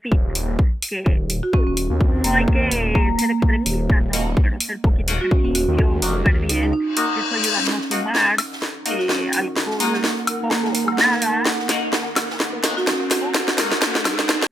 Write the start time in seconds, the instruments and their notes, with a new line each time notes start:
0.12 detuned saw bass D#1, kick
0.35 open hi-hat
0.59 kick
0.82 open hi-hat
1.06 detuned saw bass D#1, kick
1.30 open hi-hat
1.43 marimba F#4
1.53 marimba C#4, kick
1.67 detuned saw bass D#1, marimba C#4
1.77 open hi-hat
1.90 detuned saw bass D#2
2.01 kick
2.24 detuned saw bass F1, marimba A#3, open hi-hat
2.38 marimba A#3
2.48 detuned saw bass D#2, kick
2.71 detuned saw bass D#1, open hi-hat
2.95 marimba A#3, kick
3.19 marimba A#3, open hi-hat
3.32 marimba A#3
3.42 kick
3.66 detuned saw bass D#1, open hi-hat
3.90 detuned saw bass D#1, kick
4.13 synth stab A#3 D#4 F#4, open hi-hat
4.37 kick
4.60 open hi-hat
4.84 detuned saw bass D#1, kick
5.08 synth stab A#3 D#4 F#4, open hi-hat
5.21 marimba F#4
5.31 marimba C#4, kick
5.45 detuned saw bass D#1, marimba C#4
5.55 marimba F#4, open hi-hat
5.68 detuned saw bass D#2
5.79 kick
6.02 detuned saw bass F1, synth stab A#3 D#4 F#4, open hi-hat
6.26 detuned saw bass D#2, kick
6.49 detuned saw bass C#2, marimba D#4, open hi-hat
6.63 marimba D#4
6.73 marimba D#4, reverse cymbal
6.97 synth stab A#3 D#4 F#4, open hi-hat
7.44 open hi-hat
7.57 marimba C#4
7.67 marimba C#4, ambient pad D#4, snare, closed hi-hat, riser
7.81 snare
7.91 synth stab A#3 D#4 F#4, snare, closed hi-hat, open hi-hat
8.04 ambient pad A#4
8.14 snare, closed hi-hat
8.38 open hi-hat, high woodblock
8.52 snare
8.62 snare, closed hi-hat
8.83 synth stab A#3 D#4 F#4, ambient pad F#5, closed hi-hat, open hi-hat
8.99 marimba F#4, snare
9.09 marimba C#4, snare, closed hi-hat
9.23 marimba C#4
9.32 closed hi-hat, open hi-hat
9.56 snare, closed hi-hat
9.70 snare
9.80 synth stab A#3 D#4 F#4, marimba A#3, snare, closed hi-hat, open hi-hat
9.93 marimba A#3, snare
10.04 snare, closed hi-hat
10.16 closed hi-hat
10.27 closed hi-hat, open hi-hat, high woodblock
10.51 marimba A#3, snare, closed hi-hat
10.64 snare
10.75 marimba A#3, snare, closed hi-hat, open hi-hat
10.88 marimba A#3, high woodblock
10.98 snare, closed hi-hat
11.11 snare
11.22 closed hi-hat, open hi-hat
11.45 snare, closed hi-hat
11.59 snare
11.68 synth stab A#3 D#4 F#4, snare, closed hi-hat, open hi-hat
11.93 snare, closed hi-hat
12.16 snare, open hi-hat, high woodblock
12.30 snare
12.40 snare, closed hi-hat
12.63 synth stab A#3 D#4 F#4, snare, closed hi-hat, open hi-hat
12.77 marimba F#4, snare
12.87 marimba C#4, snare, closed hi-hat
13.01 marimba C#4
13.11 marimba F#4, snare, closed hi-hat, open hi-hat
13.34 snare, closed hi-hat
13.48 snare
13.58 synth stab A#3 D#4 F#4, snare, closed hi-hat, open hi-hat
13.72 snare
13.81 snare, closed hi-hat
13.95 snare, closed hi-hat
14.05 marimba D#4, snare, closed hi-hat, open hi-hat, high woodblock
14.19 marimba D#4, snare
14.29 marimba D#4, snare, closed hi-hat, reverse cymbal
14.42 snare